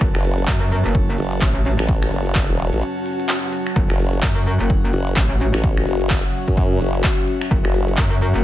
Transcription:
Already playing: F#3 C#4 F#4 B4 A5
0.01 F#1, kick, closed hi-hat
0.15 F#1, finger snap
0.25 open hi-hat
0.38 closed hi-hat
0.47 F#2, kick, clap, closed hi-hat
0.71 open hi-hat
0.85 F#1, closed hi-hat
0.95 kick, closed hi-hat
1.18 F#1, open hi-hat
1.32 closed hi-hat
1.41 A1, kick, clap, closed hi-hat
1.65 open hi-hat
1.79 A1, finger snap, closed hi-hat
1.89 kick, closed hi-hat
2.03 finger snap
2.12 F#1, open hi-hat
2.26 closed hi-hat
2.35 kick, clap, closed hi-hat
2.49 E1
2.59 open hi-hat
2.73 A1, closed hi-hat
2.82 closed hi-hat, swell
3.06 open hi-hat
3.20 closed hi-hat
3.29 clap, closed hi-hat
3.53 open hi-hat
3.67 finger snap, closed hi-hat
3.76 F#1 F#4, kick, closed hi-hat
3.90 F#1 F#5, finger snap
4.00 open hi-hat
4.13 closed hi-hat
4.23 F#2, kick, clap, closed hi-hat
4.47 open hi-hat
4.60 F#1, closed hi-hat
4.70 kick, closed hi-hat
4.93 F#1, open hi-hat
5.07 closed hi-hat
5.16 A1, kick, clap, closed hi-hat
5.40 open hi-hat
5.54 A1, finger snap, closed hi-hat
5.64 kick, closed hi-hat
5.77 finger snap
5.83 F#1 E5, open hi-hat
6.01 closed hi-hat
6.10 kick, clap, closed hi-hat
6.34 open hi-hat
6.48 F#2, kick, closed hi-hat
6.57 kick, closed hi-hat
6.81 F#1, open hi-hat
6.95 closed hi-hat
7.04 kick, clap, closed hi-hat
7.28 open hi-hat
7.41 finger snap, closed hi-hat
7.51 F#1, kick, closed hi-hat
7.65 F#1, finger snap
7.74 open hi-hat
7.88 closed hi-hat
7.97 F#2, kick, clap, closed hi-hat
8.21 open hi-hat
8.35 F#1, closed hi-hat

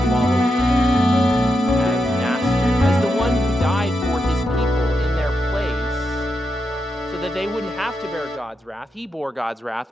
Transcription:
Already playing: B1 B3 D4 A4 E5 B5 D6
0.03 A3 F#4
0.21 F#2 B3 D4
0.40 F#4
0.58 B1 C#4
0.76 D4
0.94 F#2 A3 A4
1.12 C#4
1.31 B1 A3 A4
1.67 B1 B3 C#4
1.86 F#4
2.05 F#2 A3
2.42 B1 B3 C#4
2.61 A4
2.80 F#2 C#4
2.99 A3
3.20 B1 F#4
3.60 F#2 B3
4.02 C#2 B3 F#4
4.24 B1 B3
4.45 B1 B3 D4 A4 C#5 E5
4.50 D4
4.54 F#4 B4

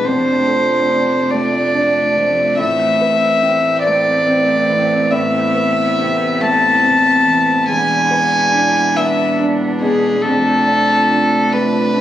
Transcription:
Already playing: D4
0.03 F1 F2 A3 F4 A4 C5
0.48 A4
0.90 D4
1.31 A3 D5
1.74 D4
2.17 F3
2.58 A1 A2 A3 C4 E4 B4 E5
3.01 B4
3.43 C4
3.82 A3 D5
4.28 C4
4.69 E3
5.11 A2 B3 E5
5.55 B4
5.99 C3
6.41 A3 A5
6.83 C3
7.25 E3
7.67 E1 E2 D4 E4 B4 G#5
8.11 B4
8.53 D4
8.96 B3 E5
9.40 D4
9.81 B2 G#4
10.22 F1 F2 A3 F4 A4
10.68 D5
11.11 D4
11.52 A3 B4
11.96 D4

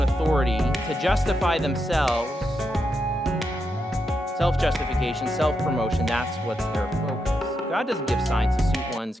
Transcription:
Already playing: B1 F#3 G#3
0.06 C#4 F#5, kick, shaker
0.25 darbuka ka, darbuka dum, low conga, shaker
0.59 F#1 A3, darbuka tek, low conga, shaker
0.75 G#3, finger snap, kick, shaker
0.93 shaker
1.08 F#1, darbuka ka
1.26 A1 F#3, darbuka tek, shaker
1.41 F#3, kick, shaker
1.59 F#1, low conga, shaker
1.75 darbuka tek
1.92 B1, darbuka tek, shaker
2.08 C#4, finger snap, kick, shaker
2.26 shaker
2.41 A1, darbuka tek, darbuka dum
2.59 A3, darbuka ka, shaker
2.68 A5
2.74 A1 G#3 G#5, kick, shaker
2.92 darbuka ka, darbuka dum, shaker
3.26 F2 F#3, low conga, shaker
3.42 F#4 F#5, finger snap, kick, shaker
3.60 shaker
3.75 A2 F#5, darbuka ka
3.92 A1, darbuka tek, shaker
4.08 C#4, kick, shaker
4.27 shaker
4.41 F1, darbuka ka, darbuka tek, darbuka dum
4.59 A3, shaker
4.75 G#3, finger snap, kick, darbuka ka, shaker
4.92 C#2, shaker
5.08 A1
5.26 F#3, shaker
5.41 F#3, kick, shaker
5.59 darbuka ka, darbuka dum, low conga, shaker
5.92 F2, darbuka tek, low conga, shaker
6.08 C#4, finger snap, kick, shaker
6.27 shaker
6.41 A2, darbuka ka
6.59 A1 A3, darbuka tek, shaker
6.75 G#3, kick, shaker
6.92 A2, low conga, shaker
7.09 darbuka tek
7.25 A1 C#4, darbuka tek, shaker
7.41 cross-stick
7.59 cross-stick
7.92 cross-stick
8.08 B1 F#3 G#5, kick, closed hi-hat, shaker
8.26 F#5, closed hi-hat, shaker
8.59 F#1, closed hi-hat, low conga, shaker
8.75 C#4 F5, finger snap, kick, closed hi-hat, shaker
8.92 F#5, closed hi-hat, shaker

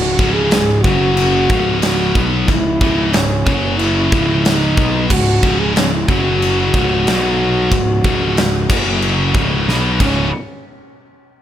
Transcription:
Already playing: C#1 C#2 G#2 F#4
0.19 C#1 C#2 G#2 C#3, kick
0.33 G#4
0.51 C#1 C#2 G#2, snare, china
0.82 F#1 F#2 F#4, kick
0.86 C#3 F#3
1.17 china
1.49 C#1 C#2 G#2 C#3, kick
1.82 F#4, snare, china
2.15 B1 B2 F#3 B3, kick
2.47 C#1 C#2 G#2 E4, kick, china
2.81 C#1 C#2 G#2 C#3, kick
3.13 C#1 C#2 G#2 C#4, snare, china
3.47 F#1 F#2 C#3 F#3, kick
3.78 E4, china
4.12 C#1 C#2 G#2 C#3, kick
4.45 E4, snare, china
4.56 D#4
4.77 B1 B2 F#3 B3, kick
5.10 C#1 C#2 G#2 F#4, kick, crash, china
5.43 C#1 C#2 G#2 C#3, kick
5.59 G#4
5.76 C#1 C#2 G#2 C#4, snare, china
5.93 E4
6.08 F#1 F#2 C#3 F#3 F#4, kick
6.42 china
6.74 C#1 C#2 G#2 C#3, kick
7.07 B1 B2 F#3 B3, snare, china
7.71 C#1 C#2 G#2, kick, china
8.04 C#1 C#2 G#2 C#3, kick
8.37 C#1 C#2 G#2, snare, china
8.70 F#1 F#2 C#3 F#3, kick, crash
9.02 china
9.34 C#1 C#2 G#2 C#3, kick
9.68 B1 B2 F#3 B3, snare
10.00 C#1 C#2 G#2 C#3 C#4, kick, crash

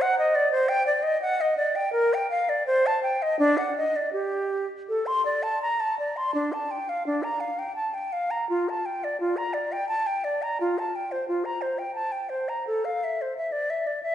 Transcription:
0.01 F#5
0.19 D#5
0.35 D5
0.52 C5
0.69 G5
0.87 D5
1.03 D#5
1.22 F#5
1.41 D#5
1.57 D5
1.76 G5
1.92 A#4
2.14 G5
2.31 F5
2.49 D5
2.67 C5
2.86 A5
3.03 G5
3.22 D#5
3.39 D4
3.58 F#5
3.78 D#5
3.96 D5
4.13 G4
4.89 A4
5.06 C6
5.26 D5
5.43 A5
5.62 A#5
5.80 A5
5.99 D5
6.17 C6
6.34 D4
6.53 A5
6.71 G5
6.89 F5
7.07 D4
7.23 A#5
7.40 F5
7.59 G5
7.76 A5
7.94 G5
8.13 F5
8.31 A#5
8.49 F4
8.69 A5
8.86 G5
9.04 D5
9.20 F4
9.37 A#5
9.54 D5
9.72 G5
9.89 A5
10.07 G5
10.24 D5
10.42 A#5
10.60 F4
10.79 A5
10.95 G5
11.12 C5
11.28 F4
11.45 A#5
11.62 C5
11.79 G5
11.95 A5
12.12 G5
12.29 C5
12.49 A#5
12.67 A4
12.85 F5
13.04 E5
13.22 C5
13.37 E5
13.52 D5
13.70 E5
13.87 D5
14.03 E5

